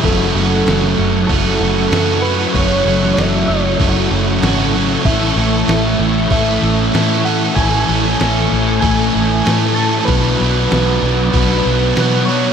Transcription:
<<
  \new Staff \with { instrumentName = "Analog synth pad" } { \time 4/4 \key a \lydian \tempo 4 = 96 << { <e' a' cis'''>1~ | <e' a' cis'''>1~ | <e' a' cis'''>1~ | <e' a' cis'''>1 |
<b' fis''>1 | } \\ { fis''1~ | fis''1 | e''1~ | e''1 |
a''1 | } >> }
  \new Staff \with { instrumentName = "Soft synth lead" } { \time 4/4 \key a \lydian a'2 a'4. b'8 | cis''4 e''8 cis''4 r4. | e''2 e''4. fis''8 | gis''2 gis''4. a''8 |
b'2 b'4. cis''8 | }
  \new Staff \with { instrumentName = "Overdriven electric guitar" } { \time 4/4 \key a \lydian <fis, cis fis a cis' fis'>8 <fis a cis' fis'>4. <fis, cis fis a cis' fis'>4 <fis a cis' fis'>8 <fis a cis' fis'>8 | <fis, cis fis a cis' fis'>8 <fis a cis' fis'>4. <fis, cis fis a cis' fis'>4 <fis a cis' fis'>8 <fis a cis' fis'>8 | <a, e a cis' a'>8 <a cis' a'>4. <a, e a cis' a'>4 <e a cis' a'>8 <a cis' a'>8 | <a, e a cis' a'>8 <a cis' a'>4. <a, e a cis' a'>4 <e a cis' a'>8 <a cis' a'>8 |
<b, fis b d' fis'>8 <b d' fis'>4. <b, fis b d' fis'>4 <fis b d' fis'>8 <b d' fis'>8 | }
  \new Staff \with { instrumentName = "Distorted electric guitar" } { \clef bass \time 4/4 \key a \lydian <fis, cis fis>8 <cis fis>8 <fis, cis fis>8 <cis fis>8 <fis, cis fis>8 <cis fis>8 <fis, cis fis>8 <cis fis>8 | <fis, cis fis>8 <cis fis>8 <fis, cis fis>8 <cis fis>8 <fis, cis fis>8 <cis fis>8 <fis, cis fis>8 <cis fis>8 | <a, e a>8 <e a>8 <a, e a>8 <e a>8 <a, e a>8 <e a>8 <a, e a>8 <e a>8 | <a, e a>8 <e a>8 <a, e a>8 <e a>8 <a, e a>8 <e a>8 <a, e a>8 <e a>8 |
<b, fis b>8 <fis b>8 <b, fis b>8 <fis b>8 <b, fis b>8 <fis b>8 <b, fis b>8 <fis b>8 | }
  \new Staff \with { instrumentName = "Fingered electric bass" } { \clef bass \time 4/4 \key a \lydian fis,,8 fis,,8 fis,,8 fis,,8 fis,,8 fis,,8 fis,4 | fis,,8 fis,,8 fis,,8 fis,,8 fis,,8 fis,,8 gis,,4 | a,,8 a,,8 a,,8 a,,8 a,,8 a,,8 a,4 | a,,8 a,,8 a,,8 a,,8 a,,8 a,,8 a,4 |
b,,8 b,,8 b,,8 b,,8 b,,8 b,,8 b,4 | }
  \new DrumStaff \with { instrumentName = "Drums" } \drummode { \time 4/4 <cymc bd>4 <cymc sn>4 <cymc bd>4 <cymc sn>4 | <cymc bd>8. sn16 <cymc sn>4 <cymc bd>4 <cymc sn>4 | <cymc bd>4 <cymc sn>4 <cymc bd>4 <cymc sn>4 | <cymc bd>8. sn16 <cymc sn>4 <cymc bd>4 <cymc sn>4 |
<cymc bd>4 <cymc sn>4 <cymc bd>4 <cymc sn>4 | }
>>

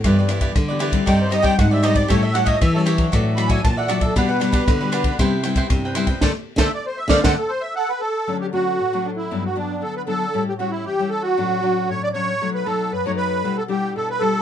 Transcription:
<<
  \new Staff \with { instrumentName = "Accordion" } { \time 4/4 \key d \mixolydian \tempo 4 = 116 << { r2 g''16 c''16 ees''16 g''16 fis''16 e''16 ees''16 d''16 | cis''16 e''16 fis''16 ees''16 e''16 a'16 r4 b''16 aes''16 a''16 fis''16 d''16 a'16 | b'2 r2 | r8. e''16 d''16 c''16 e''16 f''16 fis''16 a'16 c''16 e''16 fis''8 r8 |
\key d \major r1 | r1 | r1 | } \\ { r1 | r1 | r1 | r2. a'16 b'16 a'8~ |
a'16 g'16 fis'4 d'16 e'8 fis'16 d'8 a'16 b'16 a'8~ | a'16 g'16 fis'16 e'16 g'8 a'16 fis'4~ fis'16 cis''16 d''16 cis''8~ | cis''16 b'16 a'8 b'16 cis''16 b'8. a'16 g'8 a'16 b'16 a'8 | } >> }
  \new Staff \with { instrumentName = "Cavaquinho" } { \time 4/4 \key d \mixolydian <e' g' b' d''>16 <g' b' d''>16 <e' g' b' d''>16 <e' g' b' d''>16 r16 <g' b' d''>16 <e' g' b' d''>8 <ees' g' c'' d''>8 <ees' g' c'' d''>16 <ees' g' c'' d''>16 r16 <g' c'' d''>16 <ees' g' c'' d''>16 <g' c'' d''>16 | <g' a' cis'' e''>16 <a' cis'' e''>16 <g' a' cis'' e''>16 <g' a' cis'' e''>16 r16 <a' cis'' e''>16 <g' a' cis'' e''>8 <fis' a' d'' e''>8 <fis' a' d'' e''>16 <fis' a' d'' e''>16 r16 <a' d'' e''>16 <fis' a' d'' e''>16 <a' d'' e''>16 | <d' g' b' fis''>16 <g' b' fis''>16 <d' g' b' fis''>16 <d' g' b' fis''>16 r16 <g' b' fis''>16 <d' g' b' fis''>8 <e' b' c'' g''>8 <e' b' c'' g''>16 <e' b' c'' g''>16 r16 <b' c'' g''>16 <e' b' c'' g''>16 <b' c'' g''>16 | <a' c'' d''>16 r8 <a' c'' d''>16 r8. <a' c'' d''>16 <a' c'' d''>16 r4. r16 |
\key d \major r1 | r1 | r1 | }
  \new Staff \with { instrumentName = "Nylon-string guitar" } { \time 4/4 \key d \mixolydian << { <e b d'>8 <e b d'>8 r16 <e b d'>8 <g c' ees'>8. <g c' ees'>16 <g c' ees'>8. <g c' ees'>8 | <g cis' e'>16 r16 <g cis' e'>8 r16 <g cis' e'>8 <fis d' e'>8. <fis d' e'>8. r16 <fis d' e'>8 | <g d' fis'>8 <g d' fis'>8. <g d' fis'>8. <g b e'>16 r16 <g b e'>4 <g b e'>8 | <a c' d'>16 r8 <a c' d'>16 r8. <a c' d'>16 <a c' d'>16 r4. r16 |
\key d \major <fis a cis'>8 <fis a cis'>8 r16 <fis a cis'>8. <fis b d'>16 r16 <fis b d'>4 <fis b d'>16 r16 | <g cis' e'>16 r16 <g cis' e'>8. <g cis' e'>8. <fis cis' d'>8 <fis cis' d'>4 <fis cis' d'>16 r16 | <fis a dis'>8 <fis a dis'>8 r16 <fis a dis'>8. <g d' e'>16 r16 <g d' e'>4 <g d' e'>8 | } \\ { g,4 d4 c4 c4 | a,4 e4 a,4 r4 | b,4 b,4 c4 g,4 | r1 |
d4 a,4 g,4 d4 | a,4 e4 a,4 a,4 | b,4 fis,4 b,4 b,4 | } >> }
  \new Staff \with { instrumentName = "Nylon-string guitar" } { \clef bass \time 4/4 \key d \mixolydian g,4 d4 g,4 aes,4 | a,4 e4 a,4 bes,4 | b,4 d4 c4 c4 | d16 r8 d16 r8. d16 d16 r4. r16 |
\key d \major r1 | r1 | r1 | }
  \new DrumStaff \with { instrumentName = "Drums" } \drummode { \time 4/4 <bd cymr ss>8 <cymr ss>16 <bd cymr>16 <bd cymr ss>8 <cymr ss>16 <bd cymr>16 <bd cymr ss>8 <cymr ss>16 <bd cymr>16 <bd cymr ss>8 <cymr ss>16 <bd cymr>16 | <bd cymr ss>8 <cymr ss>16 <bd cymr>16 <bd cymr ss>8 <cymr ss>16 <bd cymr>16 <bd cymr ss>8 <cymr ss>16 <bd cymr>16 <bd cymr ss>8 <cymr ss>16 <bd cymr>16 | <bd cymr ss>8 <cymr ss>16 <bd cymr>16 <bd cymr ss>8 <cymr ss>16 <bd cymr>16 <bd cymr ss>8 <cymr ss>16 <bd cymr>16 <bd cymr ss>8 <cymr ss>16 <bd cymr>16 | <bd sn>8. <bd sn>16 r8. <bd sn>16 <bd sn>4 r4 |
r4 r4 r4 r4 | r4 r4 r4 r4 | r4 r4 r4 r4 | }
>>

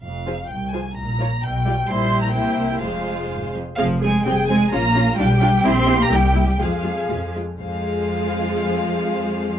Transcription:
<<
  \new Staff \with { instrumentName = "Violin section" } { \time 2/4 \key f \minor \tempo 4 = 126 f''4 g''8 aes''8 | bes''4 g''4 | c'''8. bes''16 g''8. g''16 | f''4. r8 |
f''8 aes''8 g''8 aes''8 | bes''4 g''4 | c'''8. bes''16 g''8. g''16 | f''4. r8 |
f''2~ | f''2 | }
  \new Staff \with { instrumentName = "Violin section" } { \time 2/4 \key f \minor r8 <aes' c''>8 r8 <aes' c''>8 | r8 <bes' des''>8 r8 <g' d''>8 | <g' c''>4 <g' c''>4 | <aes' c''>4. r8 |
r4 aes'4 | f'4 g'4~ | g'2 | aes'4. r8 |
<aes' c''>2~ | <aes' c''>2 | }
  \new Staff \with { instrumentName = "Viola section" } { \time 2/4 \key f \minor r8 <f f'>8 r8 <f f'>8 | r8 <f f'>8 r8 <g f'>8 | <g e'>4 <bes e'>4 | <aes f'>4. r8 |
<c' aes'>8 <c' aes'>8 <c' aes'>8 <c' aes'>8 | <des' f'>8 <des' f'>8 <d' f'>8 <d' f'>8 | <c' e'>8 <c' e'>8 <bes e'>8 <bes e'>8 | <aes f'>8 <aes f'>8 <aes f'>8 <aes f'>8 |
<aes f'>2~ | <aes f'>2 | }
  \new Staff \with { instrumentName = "Cello section" } { \clef bass \time 2/4 \key f \minor f,4 c,4 | bes,4 b,4 | bes,4 c4 | f,4 aes,8 f,8 |
f8 aes8 g8 aes8 | bes4 g4 | c'8. bes16 g8. g16 | f4. r8 |
f2~ | f2 | }
  \new Staff \with { instrumentName = "Double bass section" } { \clef bass \time 2/4 \key f \minor f,,4 c,4 | bes,,4 b,,4 | bes,,4 c,4 | f,,4. r8 |
f,,4 f,,4 | bes,,4 b,,4 | bes,,4 c,4 | f,4 f,4 |
f,2~ | f,2 | }
>>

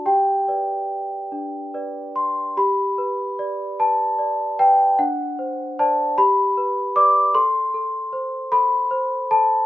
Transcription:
\new Staff \with { instrumentName = "Celesta" } { \time 6/8 \key g \major \tempo 4. = 50 << { g''2~ g''8 c'''8 | b''4. a''4 g''8 | fis''4 a''8 b''4 d'''8 | c'''4. b''4 a''8 | } \\ { g'8 <b' d''>4 d'8 <b' d''>4 | g'8 b'8 d''8 b'8 d''8 b'8 | d'8 c''8 <c'' d''>8 g'8 b'8 <b' d''>8 | a'8 a'8 c''8 a'8 c''8 a'8 | } >> }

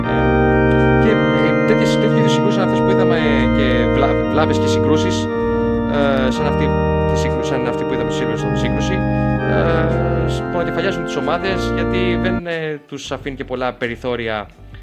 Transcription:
<<
  \new Staff \with { instrumentName = "Pipe organ" } { \time 3/4 \key ees \major \tempo 4 = 58 << { g'4 c''4 bes'4 | c''4 bes'4. r8 | bes'2 aes'4 | g'16 ees'16 f'2~ f'8 | } \\ { <bes ees'>2. | <bes ees'>2 <bes d'>4 | <g ees'>2 <aes ees'>4 | <a ees'>2 <bes d'>4 | } >> }
  \new Staff \with { instrumentName = "Pipe organ" } { \clef bass \time 3/4 \key ees \major <c, c>4 d4 c4 | <bes,, bes,>4 g,4 <bes,, bes,>4 | <ees, ees>4 d4 <c, c>4 | <c, c>4 c'4 <bes,, bes,>4 | }
>>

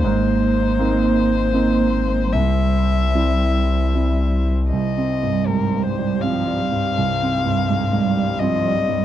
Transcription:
<<
  \new Staff \with { instrumentName = "Violin" } { \time 3/4 \key c \phrygian \tempo 4 = 80 c''2. | e''2~ e''8. r16 | ees''4 bes'8 c''8 f''4~ | f''2 ees''4 | }
  \new Staff \with { instrumentName = "String section" } { \time 3/4 \key c \phrygian << { c''2.~ | c''2. | c''2.~ | c''2. | } \\ { <bes ees'>2. | <g e'>2. | <ees' g'>2.~ | <ees' g'>2. | } >> }
  \new Staff \with { instrumentName = "Cello" } { \clef bass \time 3/4 \key c \phrygian bes2. | g2~ g8. r16 | g2 f8 g8~ | g4 aes8 g8 f8 g8 | }
  \new Staff \with { instrumentName = "Grand piano" } { \clef bass \time 3/4 \key c \phrygian aes,4 <bes c' ees'>4 <bes c' ees'>4 | c,4 <g c' e'>4 <g c' e'>4 | \tuplet 3/2 { c,8 c'8 g,8 aes,8 g,8 g8 c'8 g8 g,8 } | \tuplet 3/2 { c,8 c'8 g,8 aes,8 g,8 g8 c'8 g8 g,8 } | }
  \new Staff \with { instrumentName = "Sub bass" } { \clef bass \time 3/4 \key c \phrygian aes,,2. | c,2. | r2. | r2. | }
>>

